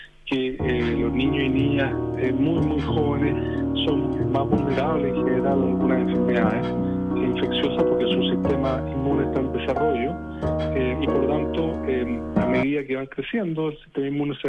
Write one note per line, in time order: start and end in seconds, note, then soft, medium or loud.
0.60 2.53 D#2 soft
0.92 1.45 C#4 soft
1.25 1.55 D#4 soft
1.25 1.55 F#4 soft
1.58 2.10 A#2 soft
1.91 2.21 D#4 soft
1.91 2.21 F#4 soft
2.24 2.76 C#4 soft
2.56 4.48 D#2 soft
2.88 3.42 A#2 soft
3.22 3.52 D#4 soft
3.22 3.52 F#4 soft
3.55 4.07 C#4 soft
3.88 4.17 D#4 soft
3.88 4.18 F#4 soft
4.20 4.52 A#2 soft
4.53 6.41 B1 soft
4.85 5.36 B3 soft
5.17 5.46 D#4 soft
5.17 5.46 F#4 soft
5.48 6.00 F#2 soft
5.81 6.09 D#4 soft
5.81 6.10 F#4 soft
6.12 6.64 B3 soft
6.44 8.40 B1 soft
6.78 7.30 F#2 soft
7.10 7.40 D#4 soft
7.10 7.40 F#4 soft
7.44 7.97 B3 soft
7.77 8.07 D#4 soft
7.77 8.07 F#4 soft
7.77 8.40 B4 soft
8.11 8.44 F#2 soft
8.45 9.08 D#2 soft
8.45 9.72 C#5 soft
9.10 10.37 A#3 soft
9.10 10.38 D#4 soft
9.10 10.38 F#4 soft
9.76 10.38 F5 medium
10.42 11.06 D#2 soft
10.42 11.04 D#5 soft
11.07 12.32 A#3 soft
11.07 12.32 D#4 soft
11.07 12.32 F#4 soft
11.07 11.68 C#5 medium
12.36 12.63 B1 soft
12.36 12.63 D#5 medium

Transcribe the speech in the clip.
que eh, los niños y niñas eh, muy, muy jóvenes son más vulnerables en general a algunas enfermedades infecciosas porque su sistema inmune está en desarrollo eh, y por lo tanto eh, a medida que van creciendo el sistema inmune se